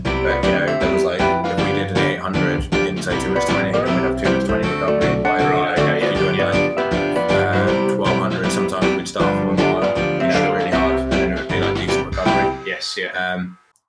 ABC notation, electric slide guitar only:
X:1
M:4/4
L:1/8
Q:"Swing" 1/4=157
K:C
V:1 name="Electric slide guitar"
z [Fd] [Gd] [Ge]3 [Bg] [Bf]- | [Bf]3 z4 z | z [Fd]2 [Ge]3 [Ec] [Ec] | z [^Fd]2 [A^f]3 [Fd] [Fd] |
z [Fd]2 [Ge]2 [Fd]2 [Ec]- | [Ec]6 z2 | [DB]2 [DA] [Fd]2 [Ge] [Af]2 | [Ge]6 z2 |
g z6 z |]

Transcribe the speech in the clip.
But you know that was like if we did an eight hundred in say two minutes twenty, then we'd have two minutes twenty recovery or whatever. Right, you know, okay, if yeah, you're doing yeah. like uh, twelve hundred, sometimes we'd start off with a mile, you know, Sure. really hard, and then it would be like decent recovery. Yes. Yeah. Um,